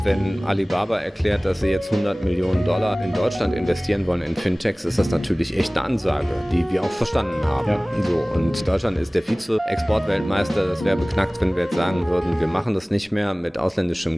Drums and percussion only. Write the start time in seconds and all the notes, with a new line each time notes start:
0.08 kick, ride
0.58 ride
0.70 snare, hi-hat pedal, ride
1.19 kick, ride
1.31 kick, ride
1.61 kick
1.81 ride
1.92 snare, hi-hat pedal, ride
2.23 kick
2.42 ride
2.53 kick, ride
3.02 ride
3.15 snare, hi-hat pedal, ride
3.45 kick
3.64 snare, ride
3.75 ride
4.26 snare, ride
4.36 snare, hi-hat pedal, ride
4.87 ride
4.98 kick, crash
5.48 ride
5.60 snare, hi-hat pedal, ride
6.09 kick, ride
6.21 kick, ride
6.51 kick
6.71 ride
6.82 snare, hi-hat pedal, ride
7.13 kick
7.32 ride
7.43 kick, ride
7.92 ride
8.04 snare, hi-hat pedal, ride
8.34 kick
8.54 snare, ride
8.66 kick, ride
8.96 kick
9.16 ride
9.27 snare, hi-hat pedal, ride
9.77 kick, ride
9.88 kick, ride
10.38 ride
10.50 snare, hi-hat pedal, ride
10.98 kick, snare, ride
11.10 kick, ride
11.40 kick
11.60 ride
11.71 snare, hi-hat pedal, ride
12.02 kick
12.21 ride
12.33 kick, ride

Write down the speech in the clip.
Wenn Alibaba erklärt, dass sie jetzt 100 Millionen Dollar in Deutschland investieren wollen in Fintechs, ist das natürlich echt eine Ansage, die wir auch verstanden haben. Ja. So, und Deutschland ist der Vize-Exportweltmeister. Das wäre beknackt, wenn wir jetzt sagen würden, wir machen das nicht mehr mit ausländischem